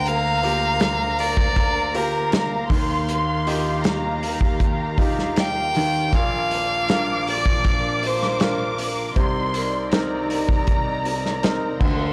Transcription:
0.00 2.66 D2 medium
0.00 2.67 D2 medium
0.00 2.66 D3 medium
0.00 2.67 D3 medium
0.00 6.09 A#3 medium
0.00 2.67 A#4 medium
0.00 9.12 F5 medium
0.00 2.65 A#5 loud
0.06 1.22 F5 loud
0.06 hi-hat pedal medium
0.06 open hi-hat medium
0.43 1.16 A#3 medium
0.43 1.16 F4 soft
0.43 1.16 G4 medium
0.43 hi-hat pedal medium
0.43 open hi-hat medium
0.80 snare loud
0.80 hi-hat pedal medium
0.80 open hi-hat medium
1.19 1.98 D5 loud
1.19 hi-hat pedal medium
1.19 open hi-hat medium
1.37 kick medium
1.56 kick medium
1.56 hi-hat pedal medium
1.56 open hi-hat medium
1.94 2.68 A#3 medium
1.94 2.68 F4 soft
1.94 2.68 G4 medium
1.94 2.71 A#4 medium
1.94 hi-hat pedal medium
1.94 open hi-hat medium
2.32 snare loud
2.32 hi-hat pedal medium
2.32 open hi-hat loud
2.69 6.10 D#2 medium
2.69 5.71 D#2 medium
2.69 5.71 D#3 medium
2.69 6.10 D#3 medium
2.69 6.10 G4 medium
2.69 3.84 C6 loud
2.69 kick loud
2.69 hi-hat pedal medium
2.69 open hi-hat medium
3.09 hi-hat pedal medium
3.09 open hi-hat medium
3.47 4.20 D#4 medium
3.47 4.21 F4 soft
3.47 4.21 G4 medium
3.47 hi-hat pedal medium
3.47 open hi-hat medium
3.84 4.59 A#5 medium
3.84 snare loud
3.84 hi-hat pedal medium
3.84 open hi-hat medium
4.23 hi-hat pedal medium
4.23 open hi-hat medium
4.41 kick medium
4.60 5.71 A#5 medium
4.60 kick medium
4.60 hi-hat pedal medium
4.60 open hi-hat medium
4.98 5.72 D#4 soft
4.98 5.72 F4 soft
4.98 5.73 G4 medium
4.98 kick medium
4.98 hi-hat pedal medium
4.98 open hi-hat medium
5.19 snare soft
5.36 6.17 G5 loud
5.36 snare loud
5.36 hi-hat pedal medium
5.36 open hi-hat loud
5.75 6.11 D#2 medium
5.75 6.13 D#3 medium
5.75 hi-hat pedal medium
5.75 open hi-hat medium
6.11 9.12 A#1 medium
6.11 9.13 A#2 medium
6.11 9.12 A#2 medium
6.11 9.13 F3 medium
6.11 9.13 D4 medium
6.11 11.76 A#4 medium
6.11 7.28 F5 loud
6.11 9.11 D6 loud
6.11 kick loud
6.11 hi-hat pedal medium
6.11 open hi-hat medium
6.51 hi-hat pedal medium
6.51 open hi-hat medium
6.89 7.63 D4 soft
6.89 7.63 F4 soft
6.89 7.63 A#4 medium
6.89 snare loud
6.89 hi-hat pedal medium
6.89 open hi-hat medium
7.27 8.08 D5 loud
7.27 hi-hat pedal medium
7.27 open hi-hat medium
7.46 kick medium
7.64 kick medium
7.64 hi-hat pedal medium
7.64 open hi-hat medium
8.03 8.80 C5 medium
8.03 hi-hat pedal medium
8.03 open hi-hat medium
8.23 snare soft
8.40 9.14 D4 soft
8.40 9.14 F4 soft
8.40 9.15 A#4 medium
8.40 snare loud
8.40 hi-hat pedal medium
8.40 open hi-hat loud
8.78 hi-hat pedal medium
8.78 open hi-hat medium
9.16 11.76 C2 medium
9.16 11.77 C2 medium
9.16 11.76 C3 medium
9.16 11.78 C3 medium
9.16 11.78 D#4 medium
9.16 11.78 D5 medium
9.16 9.92 C6 loud
9.16 kick loud
9.16 hi-hat pedal medium
9.16 open hi-hat medium
9.54 hi-hat pedal medium
9.54 open hi-hat medium
9.92 10.65 C4 medium
9.92 10.66 D#4 soft
9.92 10.66 A#4 medium
9.92 11.76 A#5 loud
9.92 snare loud
9.92 hi-hat pedal medium
9.92 open hi-hat medium
10.30 hi-hat pedal medium
10.30 open hi-hat medium
10.49 kick medium
10.67 kick medium
10.67 hi-hat pedal medium
10.67 open hi-hat medium
11.05 hi-hat pedal medium
11.05 open hi-hat medium
11.26 snare soft
11.43 11.79 C4 soft
11.43 11.79 D#4 soft
11.43 11.79 A#4 medium
11.43 snare loud
11.43 hi-hat pedal medium
11.43 open hi-hat loud
11.80 12.13 D2 medium
11.80 12.13 D3 medium
11.80 12.13 A#3 medium
11.80 12.13 A#4 medium
11.80 12.13 F5 loud
11.80 12.13 C6 loud
11.80 kick loud
11.80 crash medium

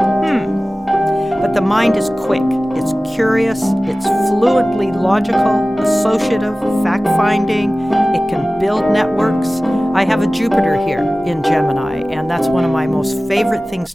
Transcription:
0.00 3.57 C2 medium
0.00 0.88 G4 medium
0.00 0.88 C5 medium
0.00 0.88 D#5 medium
0.00 0.86 G5 medium
0.46 1.82 G2 soft
0.87 1.37 G5 medium
0.93 2.70 D#3 soft
0.93 1.35 G4 medium
1.31 1.81 F5 medium
1.37 2.29 C3 soft
1.37 1.80 F4 medium
1.78 2.22 D#5 medium
1.82 3.57 G2 soft
1.82 2.25 D#4 soft
1.82 2.24 G4 soft
1.82 2.23 C5 medium
2.24 2.69 C5 medium
2.29 3.18 C3 soft
2.29 2.70 C4 soft
2.71 3.59 D#3 soft
2.71 3.34 C5 medium
2.75 3.37 C4 soft
2.75 3.36 D#4 soft
3.19 3.61 C3 soft
3.62 7.01 C2 medium
4.04 4.91 G#2 soft
4.04 4.45 G4 medium
4.04 4.48 G5 medium
4.46 5.35 C3 medium
4.46 5.28 F4 medium
4.46 5.28 C5 medium
4.46 5.35 F5 medium
4.92 5.75 G#2 soft
5.33 6.19 C3 medium
5.33 5.73 G4 medium
5.33 5.73 C5 medium
5.33 5.73 D#5 medium
5.33 5.77 G5 medium
5.77 6.61 G#2 soft
5.77 6.16 D#4 medium
5.77 6.16 D#5 medium
6.20 7.03 C3 soft
6.20 6.59 C4 medium
6.20 6.60 C5 medium
6.62 7.04 G#2 soft
6.62 7.02 C4 medium
6.62 7.04 C5 medium
7.04 10.49 F2 medium
7.04 7.86 G4 medium
7.04 7.87 C5 medium
7.04 7.91 G5 medium
7.48 8.74 C3 soft
7.90 9.59 A3 medium
7.90 8.30 G4 medium
7.90 8.31 G5 loud
8.31 9.18 F3 soft
8.31 8.74 F4 medium
8.35 8.78 F5 medium
8.76 10.49 C3 medium
8.76 9.16 D#4 medium
8.76 9.16 A4 medium
8.76 9.16 C5 medium
8.76 9.21 D#5 medium
9.18 10.06 F3 soft
9.18 9.59 C4 medium
9.18 9.60 C5 medium
9.63 10.50 A3 soft
9.63 10.04 C4 medium
9.63 10.05 C5 medium
10.07 10.51 F3 soft
10.07 10.50 C4 medium
10.07 10.50 C5 medium
10.51 12.33 G2 medium
10.51 10.94 G4 medium
10.51 10.94 B4 medium
10.51 10.94 D5 medium
10.51 10.99 G5 medium
10.97 12.33 D3 soft
10.97 11.40 F4 soft
10.97 11.45 F5 medium
11.44 12.36 D4 soft
11.44 12.34 G4 medium
11.44 12.34 B4 medium
11.44 12.41 G5 medium
11.91 12.37 B3 soft
12.38 13.87 C3 medium
12.38 13.83 C4 soft
12.38 13.83 G4 soft
12.38 13.83 C5 medium
12.38 13.83 E5 soft
12.86 13.86 G3 soft
13.37 13.87 A#3 soft
13.37 13.87 A#4 soft
13.37 13.87 F5 medium

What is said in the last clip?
Hmm. But the mind is quick, it's curious, it's fluently logical, associative, fact finding, it can build networks. I have a Jupiter here in Gemini, and that's one of my most favorite things